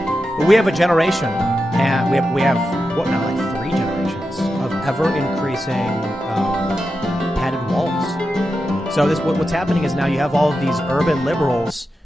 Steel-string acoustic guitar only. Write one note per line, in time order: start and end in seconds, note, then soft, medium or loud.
0.08 0.70 C3 medium
0.40 0.72 E3 medium
0.40 0.72 G3 medium
0.40 0.72 C4 loud
0.40 0.73 E4 loud
0.73 1.36 G2 medium
1.06 1.38 E3 medium
1.06 1.38 G3 medium
1.06 1.38 C4 medium
1.06 1.39 E4 medium
1.39 2.03 A#2 medium
1.72 2.04 F3 medium
1.72 2.04 A#3 medium
1.72 2.05 D4 loud
1.72 2.05 F4 loud
2.06 2.69 F2 medium
2.39 2.70 F3 medium
2.39 2.71 A#3 medium
2.39 2.71 D4 medium
2.39 2.71 F4 medium
2.72 3.35 C3 medium
3.04 3.21 E3 medium
3.04 3.21 G3 medium
3.04 3.22 C4 loud
3.04 3.20 E4 loud
3.21 3.38 C4 medium
3.21 3.37 E4 medium
3.38 4.01 G2 medium
3.71 4.03 E3 medium
3.71 4.03 G3 medium
3.71 4.04 C4 medium
3.71 4.04 E4 medium
4.05 4.68 C3 medium
4.37 4.53 E3 loud
4.37 4.54 G3 loud
4.37 4.54 C4 loud
4.37 4.52 E4 loud
4.54 4.71 C4 soft
4.54 4.70 E4 medium
4.70 5.34 G2 loud
5.02 5.35 E3 medium
5.02 5.35 G3 medium
5.02 5.36 C4 medium
5.02 5.36 E4 medium
5.37 6.00 C3 medium
5.70 5.86 E3 medium
5.70 5.86 G3 medium
5.70 5.87 C4 loud
5.70 5.85 E4 loud
5.86 6.03 C4 medium
5.86 6.02 E4 medium
6.03 6.66 G2 medium
6.36 6.68 E3 medium
6.36 6.68 G3 medium
6.36 6.68 C4 medium
6.36 6.69 E4 loud
6.69 7.32 F2 medium
7.02 7.18 F3 loud
7.02 7.19 A3 loud
7.02 7.19 C4 loud
7.02 7.17 F4 loud
7.19 7.36 C4 medium
7.19 7.35 F4 medium
7.36 7.99 C3 medium
7.68 8.00 F3 medium
7.68 8.01 A3 medium
7.68 8.01 C4 medium
7.68 8.01 F4 medium
8.02 8.65 C3 medium
8.34 8.66 E3 medium
8.34 8.67 G3 medium
8.34 8.67 C4 loud
8.34 8.67 E4 loud
8.68 9.31 G2 medium
9.01 9.33 E3 medium
9.01 9.33 G3 medium
9.01 9.33 C4 medium
9.01 9.34 E4 medium
9.35 9.98 F2 medium
9.67 9.83 F3 medium
9.67 9.84 A3 loud
9.67 9.84 C4 medium
9.67 9.83 F4 loud
9.84 10.01 C4 medium
9.84 10.00 F4 medium
10.01 10.64 C3 medium
10.34 10.65 F3 medium
10.34 10.66 A3 medium
10.34 10.66 C4 medium
10.34 10.66 F4 loud
10.67 11.30 F2 medium
10.99 11.31 F3 loud
10.99 11.32 A3 medium
10.99 11.32 C4 medium
10.99 11.32 F4 loud
11.33 11.70 C3 medium
11.65 11.70 F3 medium
11.65 11.70 A3 medium
11.65 11.70 C4 loud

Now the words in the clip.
But we have a generation, and we have we have what now, like three generations of ever increasing um, padded walls. So this what, what's happening is now you have all of these urban liberals